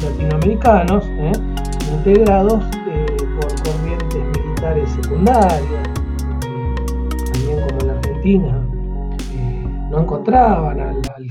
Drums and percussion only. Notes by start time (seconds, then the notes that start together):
0.31 cross-stick
0.42 kick, closed hi-hat
0.65 kick, cross-stick, closed hi-hat
0.88 kick, closed hi-hat
1.34 closed hi-hat
1.57 closed hi-hat
1.65 closed hi-hat
1.73 closed hi-hat
1.80 snare, closed hi-hat
2.15 cross-stick
2.26 kick, closed hi-hat
2.50 closed hi-hat
2.72 closed hi-hat
3.08 cross-stick
3.19 closed hi-hat
3.42 closed hi-hat
3.49 closed hi-hat
3.57 closed hi-hat
3.65 snare, closed hi-hat
4.00 cross-stick
4.11 closed hi-hat
4.34 kick, cross-stick, closed hi-hat
4.57 kick, closed hi-hat
5.03 closed hi-hat
5.26 closed hi-hat
5.34 closed hi-hat
5.42 closed hi-hat
5.49 snare, closed hi-hat
5.85 cross-stick
5.96 kick, closed hi-hat
6.19 closed hi-hat
6.42 closed hi-hat
6.77 cross-stick
6.88 closed hi-hat
7.11 closed hi-hat
7.19 closed hi-hat
7.26 closed hi-hat
7.34 snare, closed hi-hat
7.69 cross-stick
7.80 kick, closed hi-hat
8.03 kick, cross-stick, closed hi-hat
9.19 snare
11.04 snare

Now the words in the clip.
latinoamericanos, ¿eh? integrados por corrientes militares secundarias, que también como en la Argentina no encontraban al,